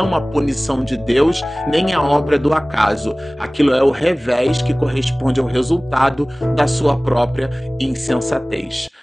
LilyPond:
<<
  \new Staff \with { instrumentName = "FM electric piano" } { \time 4/4 \key a \major \tempo 4 = 108 << { r2 r16 fis''16 <e'' gis''>16 <fis'' a''>16 fis''16 <cis'' e''>8 r16 | r1 | r1 | r1 | } \\ { <e' a' cis'' e''>2.~ <e' a' cis'' e''>8 <fis' a' d'' e''>8~ | <fis' a' d'' e''>2.~ <fis' a' d'' e''>8 r8 | <fis' b' d'' fis''>2.~ <fis' b' d'' fis''>8 <e' a' b' e''>8~ | <e' a' b' e''>2~ <e' a' b' e''>8 <e' a' b' e''>4. | } >> }
  \new Staff \with { instrumentName = "FM electric piano" } { \clef bass \time 4/4 \key a \major <a,, a,>2.~ <a,, a,>8 <d, d>8~ | <d, d>2.~ <d, d>8 r8 | <b,, b,>2.~ <b,, b,>8 <b,, b,>8~ | <b,, b,>2.~ <b,, b,>8 r8 | }
>>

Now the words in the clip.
uma punição de Deus, nem a obra do acaso. Aquilo é o revés que corresponde ao resultado da sua própria insensatez.